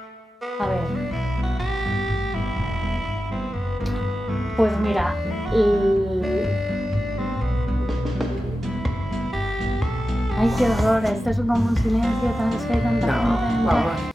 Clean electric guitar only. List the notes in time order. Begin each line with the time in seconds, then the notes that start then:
0.89 G3 B3 E4
1.37 G3 B3 E4
1.59 muted clean electric guitar stroke
1.85 G3 B3 E4
2.34 G3 B3 E4
2.82 G3 B3 E4
3.31 G3 B3 E4
3.53 muted clean electric guitar stroke
3.79 G3 B3 E4
4.01 muted clean electric guitar stroke
4.28 G3 B3 E4
4.76 F#3 A3 E4
5.24 F#3 A3 E4
5.47 muted clean electric guitar stroke
5.72 F#3 A3 E4
6.20 F#3 A3 E4
6.69 G3 B3 D4
7.18 G3 B3 D4
7.40 muted clean electric guitar stroke
7.66 G3 B3 D4
8.15 G3 B3 D4
8.63 G3 B3 E4
9.11 G3 B3 E4
9.33 muted clean electric guitar stroke
9.59 G3 B3 E4
10.08 G3 B3 E4
10.56 G3 B3 E4
11.05 G3 B3 E4
11.27 muted clean electric guitar stroke
11.54 G3 B3 E4
12.03 G3 B3 E4
12.51 F#3 D4 E4
13.00 F#3 D4 E4
13.22 muted clean electric guitar stroke
13.48 F#3 D4 E4
13.97 F#3 D4 E4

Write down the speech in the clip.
A ver. Pues mira. el- Ay, qué horror, esto es como un silencio, tal, es que hay tanta No, gente en plan- vamos.